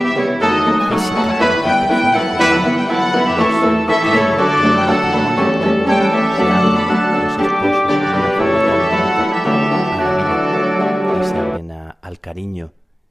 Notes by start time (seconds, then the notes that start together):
Already playing: E1 B5
0.04 E3 G4 E5
0.16 C#3 G3 B3 E4 G4 C#5
0.41 F#1 D#3 F#3 A3 D#4 F#4 A4 D#5 D#6
0.65 F#3 A3 D#4 A4
0.78 G#3 B4 G#5
0.90 F#1 F#3 A3 D#4 A4 F#5 C#6
1.15 F#3 A3 D#4 A4
1.28 A3 C#5 A5
1.40 G1 E3 G3 B3 E4 B4 E5 B5
1.65 E3 G3 B3 E4 B4 G5
1.89 G1 E3 G3 B3 E4 B4 G5 B5
2.14 E3 F#3 B3 E4 A4 F#5
2.39 G1 E3 G3 B3 E4 G4 B4 E5 B5
2.52 F#3 A4 F#5
2.64 E3 B3 E4
2.76 G3 B4 G5
2.89 G1 E3 F#3 B3 E4 A4 F#5
3.14 E3 B3 E4
3.26 E3 G4 E5
3.38 A1 A2 E3 A3 E4 A4 C#6
3.63 E3 A3 E4 A4 E6
3.88 A1 E3 A3 E4 A4 E5 C#6
4.01 E3 G4 E5
4.13 C#3 E3 A3 E4 A4 C#5
4.38 D2 D3 F#3 A3 D4 F#4 A4 D5 D6
4.63 F#3 A3 D4 A4
4.75 G3 B4 G5
4.87 D2 F#3 A3 D4 A4 F#5 A5
5.12 F#3 A3 D4 A4 B5
5.36 E2 G3 A3 C#4 A4 C#6
5.62 G3 A3 C#4 A4 A5
5.86 E2 G3 A3 C#4 A4 C#5 G5
6.00 G3 B4 G5
6.11 E3 G3 A3 C#4 G4 A4 E5
6.37 D2 F#3 A3 D4 F#4 A4 F#5 D6
6.62 F#3 A3 D4 F#4
6.76 B3 D5 B5
6.88 D2 F#3 A3 D4 F#4 A4 D5 A5 F#6
7.13 F#3 A3 D4 F#4 E6
7.38 B1 D3 G3 D4 G4 D6
7.62 D3 G3 D4 G4
7.88 B1 D3 G3 D4 G4 D5
8.01 D3 F#4 D5
8.13 B2 D3 G3 D4 G4 B4
8.39 A1 A2 C#3 E3 G3 A3 E4 A4 C#5 C#6
8.65 E3 G3 A3 E4
8.78 E3 G4 E5
8.90 A1 E3 F#3 G3 A3 E4 A4 F#5 B5
9.18 E3 G3 A3 E4
9.31 E3 G4 E5
9.44 D2 D3 E3 F#3 A3 D4 F#4 G4 A4 E5 A5
9.71 D3 F#3 A3 F#4
9.99 D2 D3 F#3 A3 D4 F#4 A4 D5
10.26 E3 A3 F#4
10.53 D2 F#3 A3 F#4
10.80 G3 A3 F#4
11.07 D2 F#3 A3 F#4
11.34 E3 A3 F#4